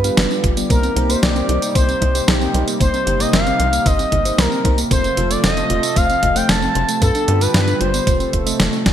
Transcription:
Already playing: G2 D3 G3 B3 F4 G4 B4
0.04 G3 B3 D4 F4 F5, closed hi-hat, tambourine
0.17 G1 B3, snare, closed hi-hat, tambourine
0.31 G3 D4 F4 B4, tambourine
0.44 G1 F4, kick, closed hi-hat
0.56 G3 B3 D4 F4 D5, closed hi-hat, tambourine
0.70 C2 C3 A#3 D#4 G4 A#4 C5, kick, closed hi-hat, tambourine
0.83 C4, closed hi-hat, tambourine
0.96 C2 A#3 D#4 G4 C5, closed hi-hat
1.09 A#3 D#4 G4 A#4 C5, closed hi-hat, tambourine
1.22 C2 A#3 D#4 G4 C5 D5, snare, closed hi-hat, tambourine
1.35 C4, closed hi-hat, tambourine
1.49 C2 A#3 D#4 G4 C5, closed hi-hat
1.62 A#3, closed hi-hat, tambourine
1.75 C2 A#3 D#4 G4 C5, kick, closed hi-hat, tambourine
1.88 C4, closed hi-hat, tambourine
2.02 C2 A#3 D#4 G4 D#5, kick, closed hi-hat
2.15 A#3 D#4 G4 C5, closed hi-hat, tambourine
2.28 C2 A#3 D#4 G4 C5, snare, closed hi-hat, tambourine
2.41 C4, tambourine
2.54 C2 A#3 D#4 G4 C5, closed hi-hat
2.67 A#3, closed hi-hat, tambourine
2.80 G1 A#3 D#4 G4 C5, kick, closed hi-hat, tambourine
2.94 C4, closed hi-hat, tambourine
3.07 G1 A#3 D#4 G4 C5, closed hi-hat
3.20 A#3 D#4 G4 A#4 D#5, closed hi-hat, tambourine
3.33 G1 A#3 D#4 G4 C5 F5, snare, closed hi-hat, tambourine
3.46 C4, closed hi-hat, tambourine
3.60 C2 A#3 D#4 G4 C5, closed hi-hat
3.73 A#3, closed hi-hat, tambourine
3.86 G1 A#3 D#4 G4 C5 D#5, kick, closed hi-hat, tambourine
3.99 C4, closed hi-hat, tambourine
4.12 G1 A#3 D#4 G4 D#5, kick, closed hi-hat
4.25 A#3 D#4 G4 C5, closed hi-hat, tambourine
4.38 C2 A#3 D#4 G4 A#4 C5, snare, closed hi-hat, tambourine
4.51 C4, tambourine
4.65 C2 A#3 D#4 G4 C5, kick, closed hi-hat
4.78 A#3, closed hi-hat, tambourine
4.91 F1 F3 A3 C4 F4 A4 C5, kick, closed hi-hat, tambourine
5.04 C4, closed hi-hat, tambourine
5.17 F1 A3 C4 F4 C5, closed hi-hat
5.30 A3 C4 F4 A4 D5, closed hi-hat, tambourine
5.43 F1 A3 C4 F4 C5 D#5, snare, closed hi-hat, tambourine
5.57 C4, closed hi-hat, tambourine
5.70 F1 A3 C4 F4 C5, closed hi-hat
5.83 A3, closed hi-hat, tambourine
5.96 F1 A3 C4 F4 C5 F5, kick, closed hi-hat, tambourine
6.10 C4, closed hi-hat, tambourine
6.23 F1 A3 C4 F4 D#5, kick, closed hi-hat
6.36 A3 C4 F4 C5 G5, closed hi-hat, tambourine
6.49 F1 A3 C4 F4 C5 A5, snare, closed hi-hat, tambourine
6.62 C4, tambourine
6.75 F1 A3 C4 F4 C5, closed hi-hat
6.88 A3, closed hi-hat, tambourine
7.02 G2 D3 G3 B3 D4 F4 G4 A4 B4, kick, closed hi-hat, tambourine
7.15 D4, closed hi-hat, tambourine
7.28 G2 G3 D4 F4 B4, closed hi-hat
7.41 G3 B3 D4 F4 A4 B4, closed hi-hat, tambourine
7.54 G2 G3 B3 D4 F4 B4, snare, closed hi-hat, tambourine
7.67 D4, closed hi-hat, tambourine
7.80 G1 G3 D4 F4 B4 C5, closed hi-hat
7.94 B3, closed hi-hat, tambourine
8.07 F1 C3 F3 A3 C4 F4 A4 C5, kick, closed hi-hat, tambourine
8.20 C4, closed hi-hat, tambourine
8.33 F1 F4, kick, closed hi-hat
8.46 A3 C4 F4 D#5, closed hi-hat, tambourine
8.59 F1 A3, snare, closed hi-hat, tambourine
8.73 A3 C4 F4 C5, tambourine
8.86 F1 F4, kick, snare, closed hi-hat

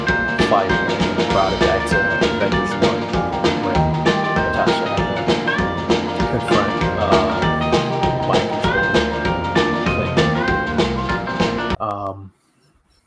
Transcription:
0.07 A#1 A#2 C5 D5 F5 A#5, kick, snare
0.26 A#2 D5 F5 A#5, snare
0.38 G2 D3 A#3 D4 F4 D5 F5 A5, kick, snare, hi-hat pedal
0.57 F4 D5 F5 A#5, snare
0.68 F2 G2 C5 D5 F5 A#5, kick, snare
0.85 A#4 D5 A#5, snare
0.98 F2 D3 A#3 D4 F4 D5 A#5, kick, snare, hi-hat pedal
1.16 D4 F4 D5 F5 A#5, snare
1.27 A#1 A#2 D5 F5 A#5, kick, snare, crash
1.46 A#1 D5 F5 A#5, snare
1.59 D2 D3 A#3 D4 F4 D5 A#5, snare, hi-hat pedal
1.77 D4 F4 D5 F5 A#5, snare
1.85 snare
1.90 A#1 F2 C5 D5 F5 A#5, kick, snare
2.08 F2 D5 F5 A#5, snare
2.20 D#2 D3 A#3 D4 F4 A#4 D5, snare, hi-hat pedal
2.39 A#4 D5 F5 A#5, snare
2.45 snare
2.51 G2 A#2 D5 F5 A#5, kick, snare
2.69 D5 F5 A#5, snare
2.82 G#2 D3 A#3 D4 F4 D5 F5 A#5, snare, hi-hat pedal
3.00 D4 F4 D5 F5 A#5, snare
3.07 snare
3.13 F2 G2 D5 F5 G#5, kick, snare
3.31 G#2 D5 F5 G5 A#5, snare
3.44 F2 D3 A#3 D4 F4 D5 A#5, snare, hi-hat pedal
3.62 D5 F5 A#5, snare
3.74 D#2 D#3 D#5 G5 A#5, kick, snare
3.92 D#2 D#5 G5 A#5, snare
4.05 G2 G3 A#3 D#4 G4 D5 D#5 C6, snare, hi-hat pedal
4.24 D#4 G4 D5 D#5 G5 C6, snare
4.36 D#2 G2 C5 D#5 G5 A#5, kick, snare
4.53 A#2 D#5 G5 A#5, snare
4.66 G#2 C3 A#4 D#5 G5 A#5, snare, hi-hat pedal
4.84 D#5 G5 A#5, snare
4.97 A#1 A#2 D5 F5 A#5, kick, snare
5.14 D5 F5 A#5, snare
5.26 G#2 D3 A#3 D4 F4 D5 F5, snare, hi-hat pedal
5.45 D4 F4 D5 F5 A#5, snare
5.58 F2 G2 D5 F5 A#5, kick, snare
5.76 G#2 D5 F5 A#5, snare
5.88 F2 D3 A#3 D4 F4 D5 F5 A#5, snare, hi-hat pedal
6.06 D4 F4 D5 F5 A#5, snare
6.14 D5 F5 A#5, snare
6.20 A#1 A#2, kick, snare
6.36 A#1 D5 F5 A#5, snare
6.48 D2 D3 A#3 D4 F4 D5 F5 C6, snare, hi-hat pedal
6.67 D5 F5 A#5, snare
6.75 D5, snare
6.80 A#1 F2 C5 F5 A#5, kick, snare
6.97 F2 D5 F5 A#5, snare
7.11 D2 D3 A#3 D4 F4 A#4 D5 A#5, snare, hi-hat pedal
7.29 D4 F4 A#4 D5 F5 G#5, snare
7.36 snare
7.41 D#2 D#3 D5 D#5 G5 A#5, kick, snare
7.59 D#5 G5 A#5, snare
7.71 C3 G3 A#3 D#4 G4 D#5 G5 C6, snare, hi-hat pedal
7.90 D#4 G4 D#5 G5 A#5, snare
8.02 C3 D3 D#5 G5 A#5, kick, snare
8.19 C3 D#5 G5 A#5, snare
8.31 A1 G#2 D#5 G5 A#5, snare, hi-hat pedal
8.50 D#5 G5 A#5, snare
8.58 snare
8.63 A#1 A#2 C5 D5 F5 A#5, kick, snare
8.81 A#1 D5 F5 A#5, snare
8.93 D2 D3 A#3 D4 F4 D5 F5 A#5, snare, hi-hat pedal
9.10 D4 F4 D5 F5 A#5, snare
9.24 A#1 F2 A#4 D5 F5 A#5, kick, snare
9.42 F2 D5 F5 A#5, snare
9.55 D#2 D3 A#3 D4 F4 D5, snare, hi-hat pedal
9.72 D4 F4 D5 F5 A#5, snare
9.80 snare
9.85 F1 F2 C5 D#5 F5 A5, kick, snare
10.04 C5 F5 A5, snare
10.16 D#2 D#3 A3 C4 F4 C5 D5 F5 A5, snare, hi-hat pedal
10.35 C4 F4 C5 F5 A5, snare
10.48 D2 G2 C5 F5 G5, kick, snare
10.66 D#2 C5 F5 A5, snare
10.78 C2 A2 A#4 C5 F5 A5, snare, hi-hat pedal
10.96 C5 F5 C6, snare
11.03 snare
11.09 A#1 A#2 F4 D5 F5 A#5, kick, snare
11.27 C4 D5 A#5, snare
11.34 snare
11.39 A#1 D3 A#3 D4 F4 D5 F5 A#5, kick, snare, hi-hat pedal
11.57 D4 F4 D5 F5 A#5, snare
11.70 F2 A2 D5 F5 A#5, kick, snare

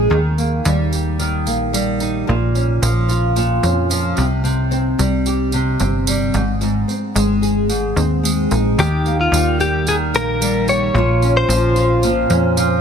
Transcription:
Already playing: G#2 G#3 C4 G#4
0.10 D#2 D#3
0.38 A#3, tambourine
0.65 D#2 G3, tambourine
0.92 G4, tambourine
1.19 D#3, tambourine
1.47 A#1 A#3, tambourine
1.73 G3, tambourine
2.00 D#4, tambourine
2.27 A#1 A#2
2.55 C#4, tambourine
2.82 A#1 F3, tambourine
3.09 F4, tambourine
3.36 A#2, tambourine
3.63 F2 C#4, tambourine
3.90 F3, tambourine
4.16 C2 C3, tambourine
4.44 C3, tambourine
4.71 C4, tambourine
4.99 C2 G3, tambourine
5.26 G4, tambourine
5.52 C3, tambourine
5.80 G1 C4, tambourine
6.07 G3, tambourine
6.34 G#1 G#2, tambourine
6.61 G#2, tambourine
6.88 C4, tambourine
7.15 G#1 G#3, tambourine
7.42 G#4, tambourine
7.69 G#2, tambourine
7.96 D#2 C4, tambourine
8.23 G#3, tambourine
8.51 A#1 D#4, tambourine
8.78 D#2 D#3 G4, tambourine
9.06 A#3, tambourine
9.21 F4
9.32 D#2 G3, tambourine
9.60 G4, tambourine
9.87 D#3 G#4, tambourine
10.14 A#1 A#3 A#4, tambourine
10.41 G3, tambourine
10.68 G4 C#5, tambourine
10.94 A#1 A#2 F4
11.22 C#4, tambourine
11.37 C5
11.49 A#1 F3, tambourine
11.76 F4, tambourine
12.03 A#2, tambourine
12.30 F2 C#4, tambourine
12.57 F3, tambourine

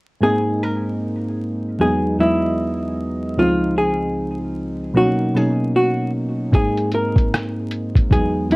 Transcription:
0.21 G#2 G#3 A#3 C4 D#4 G#4
0.63 A#4
1.79 E2 F#3 G#3 B3 D#4 G#4
2.18 E2 F#3 G#3 B3 E4 D#5
3.37 C#2 F3 G#3 C4 D#4 F4
3.78 G#4
4.94 B2 F#3 A#3 C#4 D#4 F#4
5.34 B2 F#3 A#3 C#4 D#4 G#4
5.76 F#4
6.51 G#2 G#3 A#3 C4 D#4 G#4, kick, closed hi-hat
6.77 closed hi-hat
6.92 A#4, closed hi-hat
7.16 kick, closed hi-hat
7.34 cross-stick, closed hi-hat
7.71 closed hi-hat
7.96 kick, closed hi-hat
8.10 E2 F#3 G#3 B3 D#4 G#4, kick, closed hi-hat
8.50 E2 F#3 G#3 B3 E4, closed hi-hat

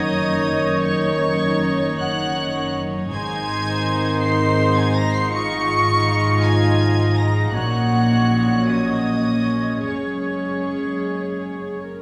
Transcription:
Already playing: F#1 F#2 D#3 C#4 D#4 C#5 D#5 D#6
0.81 C#5 C#6
1.99 F#5 F#6
3.11 G#1 G#2 D#3 C4 D#4 C5 G#5 G#6
4.22 C6 C7
4.77 G#5 G#6
4.95 A#5 A#6
5.14 C6 C7
5.32 F3 D#4 F4 D#5 C#6 C#7
6.42 G#5 G#6
7.16 A#5 A#6
7.51 A#1 A#2 F#3 C#4 F#4 C#5 F#5 F#6
8.68 C#4 D#5 D#6
9.86 F#1 F#2 G#3 G#4 C#5 C#6
11.87 A#4

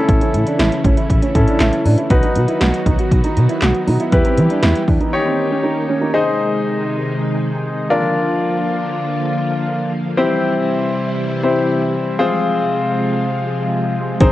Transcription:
Already playing: C#3 E3 A3 C#4 E4 A4
0.09 A1, kick, closed hi-hat
0.21 C#4, closed hi-hat
0.34 A2, closed hi-hat
0.47 D4, closed hi-hat
0.59 A1 E4, snare, closed hi-hat
0.72 closed hi-hat
0.84 A1 C#4, kick, closed hi-hat
0.97 E4, closed hi-hat
1.10 A1, kick, closed hi-hat
1.22 C#4, closed hi-hat
1.35 A2 C#4 E4 A4, kick, closed hi-hat
1.47 D4, closed hi-hat
1.60 A1 E4, snare, clap, closed hi-hat
1.73 closed hi-hat
1.85 A2 D4, open hi-hat
1.98 E4, closed hi-hat
2.10 B1 D#3 F#3 B3 D#4 F#4 B4, kick, closed hi-hat
2.23 D#4, closed hi-hat
2.36 B2, closed hi-hat
2.48 E4, closed hi-hat
2.61 B1 F#4, snare, closed hi-hat
2.74 closed hi-hat
2.86 B1 D#4, kick, closed hi-hat
2.99 F#4, closed hi-hat
3.11 B1, kick, closed hi-hat
3.24 D#4, closed hi-hat
3.37 B2, closed hi-hat
3.49 E4, closed hi-hat
3.62 B1 F#4, snare, clap, closed hi-hat
3.74 closed hi-hat
3.87 B2 D#4, open hi-hat
4.00 E4, closed hi-hat
4.12 E2 E3 G3 E4 G4 B4, kick, closed hi-hat
4.25 C4, closed hi-hat
4.37 E3, closed hi-hat
4.50 D4, closed hi-hat
4.63 E2 E4, snare, closed hi-hat
4.75 closed hi-hat
4.88 E2 D4, kick, open hi-hat
5.01 D#4, closed hi-hat
5.13 D#3 A#3 C#4 D#4 G4 C#5
5.26 C4
5.51 C#4
5.64 D#4
5.89 C#4
6.01 D#4
6.14 C3 D#3 G#3 D#4 G#4 C5 D#5
7.90 D3 F3 A#3 D4 F4 A#4 D5
10.17 C3 E3 G3 C4 E4 G4 C5
11.43 C4 E4 G4 C5
12.19 F3 G#3 C4 F4 G#4 C5
14.20 G#1 D#3 C4 D#4 G#4 C5, kick, closed hi-hat

